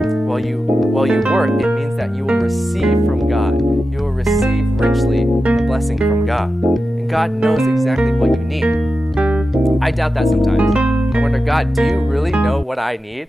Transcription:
X:1
M:4/4
L:1/8
Q:"Swing" 1/4=152
K:Bb
V:1 name="Hollow-body jazz guitar"
E4 z [A,A] [Cc]2 | [B,B]3 [B,B]3 [_A,_A] z | z4 z [_A,_A] [Cc]2 | [B,B]3 [B,B]3 [_A,_A] z |
z4 z [A,A] [Cc]2 | [B,B]3 [B,B]3 [G,G] z | z4 z [_A,_A] [Cc]2 | [B,B]3 [B,B]3 [_A,_A] z |]
V:2 name="Tonewheel organ"
z3 [A,CEF^G]3 z [B,_D=DFG] | z6 [B,^CDF_A]2 | [B,^CDF_A]3 z4 z | [B,C_DF_A]3 z4 z |
z [A,CEF^G] z6 | z [B,C^D=EG] z6 | [B,C^D=EG] z2 [B,CDEB]3 z2 | z8 |]
V:3 name="Tonewheel organ" clef=bass
A,,2 B,,2 A,,2 ^G,,2 | B,,2 G,,2 F,,2 E,,2 | D,,2 ^C,,2 F,,,2 _A,,,2 | B,,,2 C,,2 _D,,2 E,,2 |
F,,2 B,,2 A,,2 C,2 | C,,2 =E,,2 ^D,,2 =D,,2 | C,,2 B,,,2 G,,,2 A,,,2 | B,,,2 C,,2 D,,2 E,,2 |]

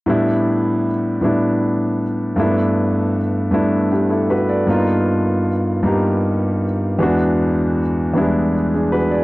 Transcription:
X:1
M:6/8
L:1/16
Q:3/8=52
K:G
V:1 name="Grand piano"
z12 | z8 [DG] [EA] [FB] [Ad]- | [Ad] z8 z3 | z8 z [D^G] [FB] [Gd] |]
V:2 name="Grand piano"
[A,,G,B,DE]4 z2 [A,,G,B,DE]4 z2 | [G,,A,_B,=B,DE]4 z2 [G,,A,B,DE]4 z2 | [G,,^A,B,^D=F]4 z2 [G,,A,B,DG]4 z2 | [E,,^G,B,DF]4 z2 [E,,=G,^G,B,DE]4 z2 |]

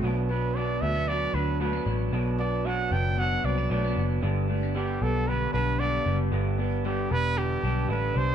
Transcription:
X:1
M:4/4
L:1/16
Q:1/4=114
K:G
V:1 name="Trumpet"
z2 B2 d2 e2 d2 B2 B3 z | z2 d2 f2 g2 f2 d2 d3 z | z4 G2 A2 B2 B2 d3 z | z4 G2 B2 G4 B2 c2 |]
V:2 name="Clean electric guitar"
[B,,F,B,D]2 [F,B,D]2 [B,,F,B,D]2 [F,B,D]2 [B,,F,B,D]2 [F,B,D]2 [B,,F,B,D]2 [F,B,D]2 | [B,,F,B,D]2 [F,B,D]2 [B,,F,B,D]2 [F,B,D]2 [B,,F,B,D]2 [F,B,D]2 [B,,F,B,D]2 [F,B,D]2 | [G,,D,G,B,D]2 [G,B,D]2 [G,,D,G,B,D]2 [G,B,D]2 [D,G,B,D]2 [G,B,D]2 [G,,D,G,B,D]2 [G,B,D]2 | [G,,D,G,B,D]2 [G,B,D]2 [G,,D,G,B,D]2 [G,B,D]2 [D,G,B,D]2 [G,B,D]2 [G,,D,G,B,D]2 [G,B,D]2 |]
V:3 name="Clean electric guitar"
B,,2 B,2 F,2 A, B, F,2 D2 A, B, F,2 | B,,2 B,2 F,2 B,2 F,2 C D A, B, F,2 | G,,2 A, B, G,2 B,2 D,2 D2 B,2 G,2 | G,,2 B,2 G,2 B,2 D,2 D4 G,2 |]
V:4 name="Picked electric bass" clef=bass
B,,,6 D,,4 D,,4 A,,,2 | B,,,6 F,,,4 C,,2 B,,,2 F,,,2 | G,,,6 B,,,4 B,,,4 F,,,2 | G,,,6 E,,,4 B,,,2 A,,,2 C,,2 |]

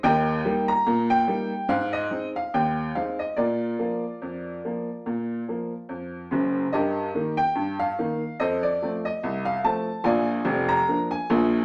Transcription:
X:1
M:2/4
L:1/16
Q:"Swing 16ths" 1/4=72
K:Eb
V:1 name="Upright piano"
[Beg]3 b2 g3 | f e2 f g2 f e | [FBd]8- | [FBd]6 z2 |
[GBe]3 g2 f3 | [=Ace] d2 e2 f =a2 | [dfa]3 b2 a3 |]
V:2 name="Upright piano" clef=bass
E,,2 [G,B,E]2 B,,2 [G,B,E]2 | A,,2 [A,CE]2 E,,2 [A,CE]2 | B,,2 [F,B,]2 F,,2 [F,B,]2 | B,,2 [F,B,]2 F,,2 [_G,,,_G,,]2 |
G,,2 [E,B,E]2 G,,2 [E,B,E]2 | F,,2 [F,=A,C]2 C,,2 [F,A,C]2 | [B,,,B,,]2 [F,,,F,,]2 [F,B,D]2 [B,,,B,,]2 |]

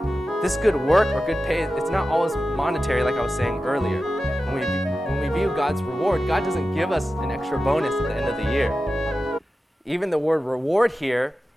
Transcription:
X:1
M:9/8
L:1/16
Q:3/8=96
K:C#dor
V:1 name="Clarinet"
F2 G2 c2 B2 c2 d2 c2 B2 A2 | B2 A2 G2 F2 G8 z2 | F2 G2 c/2 d/2 c B2 c2 d2 c2 A2 G2 | F12- F2 z3 z/2 G/2 |
F2 G2 c/2 B/2 c B2 c2 d2 c2 B2 A2 |]
V:2 name="Hammered dulcimer"
z2 [E,G,CE]2 z2 [E,G,CE]2 z2 [E,G,CE]2 z2 [E,G,CE]2 [E,G,CE]2 | z2 [E,G,CE]2 z2 [E,G,CE]2 z2 [E,G,CE]2 z2 [E,G,CE]2 [E,G,CE]2 | z2 [F,A,CF]2 z2 [F,A,CF]2 z2 [F,A,CF]2 z2 [F,A,CF]2 [F,A,CF]2 | z2 [F,A,CF]2 z2 [F,A,CF]2 z2 [F,A,CF]2 z2 [F,A,CF]2 [F,A,CF]2 |
z2 [E,G,CE]2 z2 [E,G,CE]2 z2 [E,G,CE]2 z2 [E,G,CE]2 [E,G,CE]2 |]
V:3 name="Fingered electric bass" clef=bass
C,,2 z2 G,,,4 C,,4 G,,,6 | C,,2 z2 G,,,4 C,,4 G,,,6 | F,,2 z2 C,,4 F,,4 C,,6 | F,,2 z2 C,,4 F,,4 C,,6 |
C,,2 z2 G,,,4 C,,4 G,,,6 |]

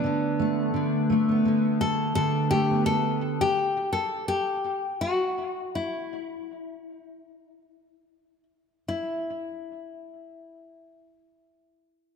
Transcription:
X:1
M:4/4
L:1/16
Q:"Swing 16ths" 1/4=81
K:G
V:1 name="Nylon-string guitar"
D4 z6 A2 A2 G2 | A3 G3 A2 G4 F4 | E12- E2 z2 | E16 |]
V:2 name="Steel-string acoustic guitar"
[D,B,]2 A,2 D,2 A, B, D,2 A,2 D,2 A, B, | z16 | z16 | z16 |]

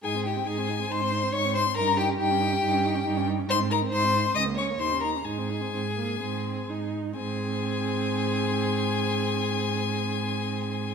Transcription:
X:1
M:4/4
L:1/16
Q:1/4=128
K:Ab
V:1 name="Violin"
a2 g2 a4 c'4 d'2 c'2 | b2 g2 g8- g2 z2 | c'2 b2 c'4 e'2 d'2 c'2 b2 | a12- a2 z2 |
a16- | a16 |]
V:2 name="Violin"
A2 G2 A4 c4 d2 c2 | B2 G2 G8- G2 z2 | c2 B2 c4 e2 d2 c2 B2 | A12- A2 z2 |
A16- | A16 |]
V:3 name="Viola"
E C E C E C E C E C E C E C E C | E D E D E D E D E D E D E D E D | E C E C E C E C D B, D B, E D E D | E C E C C2 B,2 C4 E4 |
C16- | C16 |]
V:4 name="Cello" clef=bass
A,,4 A,,4 A,,4 A,,4 | G,,4 G,,4 G,,4 G,,4 | A,,4 A,,4 D,,4 E,,4 | A,,4 A,,4 A,,4 A,,4 |
A,,16- | A,,16 |]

